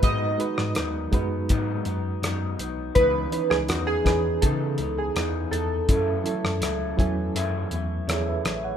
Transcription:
<<
  \new Staff \with { instrumentName = "Synth keys" } { \time 4/4 \key cis \minor \tempo 4 = 82 dis''4 r2. | b'8. gis'16 fis'16 gis'8. a'8. gis'8. a'8~ | a'2~ a'8 r4. | }
  \new Staff \with { instrumentName = "Reed electric piano" } { \time 4/4 \key cis \minor << { r1 | r1 | r2. <gis' cis''>16 <b' e''>8 <cis'' fis''>16 | } \\ { <gis dis' fis' b'>8 <gis dis' fis' b'>4 <gis dis' fis' b'>2 r8 | <e cis' dis' b'>8 <e cis' dis' b'>4 <e cis' dis' b'>2 r8 | <fis cis' e' a'>8 <fis cis' e' a'>4 <fis cis' e' gis''>2 r8 | } >> }
  \new Staff \with { instrumentName = "Clean electric guitar" } { \time 4/4 \key cis \minor <gis, dis fis b dis'>8 <fis b dis'>8 <dis fis b dis'>8 <fis b dis'>8 <gis, dis fis b dis'>8 <fis b dis'>8 <dis fis b dis'>8 <fis b dis'>8 | <cis e b dis'>8 <e b dis'>8 <cis e b dis'>8 <e b dis'>8 <cis e b dis'>8 <e b dis'>8 <cis e b dis'>8 <e b dis'>8 | <fis, cis e a e'>8 <e a e'>8 <cis e a e'>8 <e a e'>8 <fis, cis e a e'>8 <e a e'>8 <cis e a e'>8 <e a e'>8 | }
  \new Staff \with { instrumentName = "Tine electric piano" } { \clef bass \time 4/4 \key cis \minor gis,8 r16 gis,16 dis,8 fis,8 gis,8 fis,8 fis,8 b,,8 | cis,8 r16 cis,16 e,8 e,8 cis8 cis,8 e,8 e,8 | fis,8 r16 fis,16 cis,8 e,8 fis,8 e,8 e,8 a,,8 | }
  \new DrumStaff \with { instrumentName = "Drums" } \drummode { \time 4/4 <hh bd>8 hh16 ss16 <hh ss>8 <hh bd>8 <hh bd>8 hh8 <hh ss>8 hh8 | <hh bd>8 hh16 ss16 <hh ss>8 <hh bd ss>8 <hh bd>8 hh8 <hh ss>8 hh8 | <hh bd>8 hh16 ss16 <hh ss>8 <hh bd>8 hh8 hh8 <hh ss>8 <hh ss>8 | }
>>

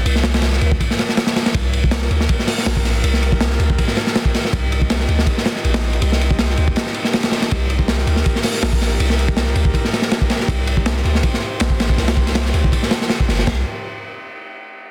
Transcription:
<<
  \new Staff \with { instrumentName = "Analog synth pad" } { \time 4/4 \key c \minor \tempo 4 = 161 << { r1 | bes'1~ | bes'1 | ees''1~ |
ees''1 | bes'1~ | bes'1 | c''1~ |
c''1 | <c' ees' g' bes'>8 r2. r8 | } \\ { r1 | <c' ees' g'>1~ | <c' ees' g'>1~ | <c' ees' g'>1~ |
<c' ees' g'>1~ | <c' ees' g'>1~ | <c' ees' g'>1~ | <c' ees' g'>1~ |
<c' ees' g'>1 | r1 | } >> }
  \new Staff \with { instrumentName = "808-style bass" } { \clef bass \time 4/4 \key c \minor c,4. d,8 r2 | c,4. d,8 r4 bes,,4 | c,4. d,8 r2 | c,4. d,8 r4 bes,,4 |
c,4. d,8 r2 | c,4. d,8 r4 bes,,4 | c,4. d,8 r2 | c,4. d,8 r4 bes,,4 |
c,4. d,8 r4. g,,8 | c,8 r2. r8 | }
  \new DrumStaff \with { instrumentName = "Drums" } \drummode { \time 4/4 cymr16 sn16 <cymr sn>16 <cymr sn>16 <cymr sn>16 sn16 cymr16 bd16 <bd cymr>16 sn16 <cymr sn>16 sn16 <cymr sn>16 <cymr sn>16 <cymr sn>16 <cymr sn>16 | <bd cymr>8 cymr16 bd16 <cymr sn>16 sn16 cymr16 sn16 <bd cymr>16 sn16 <hho sn>16 sn16 <cymr sn>16 bd16 <cymr sn>8 | cymr16 sn16 cymr16 bd16 <cymr sn>16 sn16 cymr16 bd16 <bd cymr>16 sn16 <cymr sn>16 sn16 <cymr sn>16 bd16 <cymr sn>16 sn16 | <bd cymr>8 cymr16 bd16 <cymr sn>16 sn16 cymr16 sn16 <bd cymr>16 sn16 <cymr sn>16 sn16 cymr16 <cymr sn>16 sn16 cymr16 |
cymr16 sn16 cymr16 bd16 <cymr sn>16 sn16 cymr16 bd16 <cymr sn>16 sn16 cymr16 sn16 <cymr sn>16 <cymr sn>16 <cymr sn>16 <cymr sn>16 | <bd cymr>8 cymr16 bd16 <cymr sn>16 sn16 cymr16 sn16 <bd cymr>16 sn16 <hho sn>16 sn16 <cymr sn>16 bd16 <cymr sn>8 | cymr16 sn16 cymr16 bd16 <cymr sn>16 sn16 cymr16 bd16 <bd cymr>16 sn16 <cymr sn>16 sn16 <cymr sn>16 bd16 <cymr sn>16 sn16 | <bd cymr>8 cymr16 bd16 <cymr sn>16 sn16 cymr16 sn16 <bd cymr>16 sn8. <cymr sn>16 bd16 <cymr sn>16 bd16 |
<cymr sn>16 <cymr sn>16 bd16 <cymr sn>16 <cymr sn>16 sn16 cymr16 bd16 <bd cymr>16 sn16 <cymr sn>16 sn16 <cymr sn>16 bd16 <cymr sn>16 sn16 | <cymc bd sn>4 r4 r4 r4 | }
>>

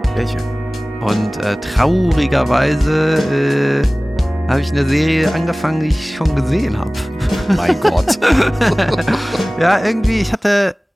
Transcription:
<<
  \new Staff \with { instrumentName = "Flute section" } { \time 6/8 \key des \mixolydian \tempo 4. = 58 << { ees''2.~ | ees''2.~ | ees''2.~ | ees''2. |
ges''2. | } \\ { <ees' bes'>2. | <ees' ces''>2. | <f' des''>2. | <ees' ces''>2. |
<ees' bes'>2. | } >> }
  \new Staff \with { instrumentName = "Tine electric piano" } { \time 6/8 \key des \mixolydian << { r2. | r2 <f' bes'>16 <ges' ces''>8 <aes' des''>16~ | <aes' des''>16 r2 r8. | r2. |
r2. | } \\ { <bes ces' ees' ges'>4 r8 <bes ces' ees' aes'>4 r8 | <aes ces' ees' ges'>4 r8 <aes ces' ees' f' ges'>4 r8 | <ges bes des' f'>4 r8 <ges bes des' f'>4 r8 | <aes ces' ees' ges'>4 r8 <aes ces' ees' f'>4 r8 |
<bes ces' ees' ges'>4 r8 <bes ces' ees' ges'>4 r8 | } >> }
  \new Staff \with { instrumentName = "Fingered electric bass" } { \clef bass \time 6/8 \key des \mixolydian aes,,2~ aes,,8 aes,,8 | des,2~ des,8 bes,,8 | ees,2~ ees,8 aes,,8 | des,2~ des,8 ees,8 |
aes,,2~ aes,,8 aes,,8 | }
  \new DrumStaff \with { instrumentName = "Drums" } \drummode { \time 6/8 <hh bd>8 hh8 hh8 <hh sn>8 hh8 <hh bd>8 | <hh bd>8 hh8 <hh bd>8 <hh sn>8 hh8 <hh bd>8 | <hh bd>8 hh8 hh8 <hh sn>8 hh8 <hh bd>8 | <hh bd>8 hh8 hh8 <hh sn>8 hh8 <hh bd>8 |
<hh bd>8 hh8 hh8 <hh sn>8 hh8 <hh bd>8 | }
>>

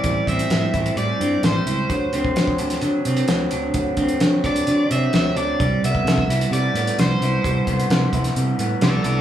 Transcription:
<<
  \new Staff \with { instrumentName = "Overdriven electric guitar" } { \time 4/4 \key d \mixolydian \tempo 4 = 130 d''8 e''4. d''4 c''4~ | c''2 r2 | r4. d''4 e''8 e''8 d''8~ | d''8 e''4. d''4 c''4~ |
c''2 r4 <a' d''>8 <a' d''>8 | }
  \new Staff \with { instrumentName = "Clean electric guitar" } { \time 4/4 \key d \mixolydian <g c' e'>8 c'8 g8 e'8 g8 c'8 g8 e'8 | fis8 c'8 fis8 d'8 fis8 c'8 fis8 d'8 | fis8 c'8 fis8 d'8 fis8 c'8 fis8 d'8 | g8 b8 g8 e'8 g8 b8 g8 e'8 |
g8 b8 g8 e'8 g8 b8 g8 e'8 | }
  \new Staff \with { instrumentName = "Fingered electric bass" } { \clef bass \time 4/4 \key d \mixolydian a,,8 a,,8 a,8 a,,8 a,8 g,8 a,,8 cis,8 | d,8 d,8 d8 d,8 d8 c8 d,8 d,8 | d,8 d,8 d8 d,8 d8 c8 d,8 d,8 | c,8 c,8 c8 c,8 c8 a,8 c,8 c,8 |
c,8 c,8 c8 c,8 c8 a,8 c,8 c,8 | }
  \new DrumStaff \with { instrumentName = "Drums" } \drummode { \time 4/4 <hh bd>8 <hh bd>16 hh16 <hh sn>8 <hh bd>16 hh16 hh8 hh8 <hh sn>8 hh8 | <hh bd>8 hh16 bd16 <hh sn>16 bd16 hh16 <hh sn>16 hh8 hh16 hh16 <hh sn>8 hh8 | <hh bd>8 <hh bd>16 hh16 <hh sn>8 <hh bd>16 hh16 hh8 hh8 <hh sn>8 hh8 | <hh bd>8 hh16 bd16 <hh sn>16 bd16 hh16 hh16 hh8 hh16 hh16 <hh sn>8 hh8 |
<hh bd>8 <hh bd>16 hh16 <hh sn>8 <hh bd>16 <hh sn>16 hh8 hh8 <hh sn>8 hh8 | }
>>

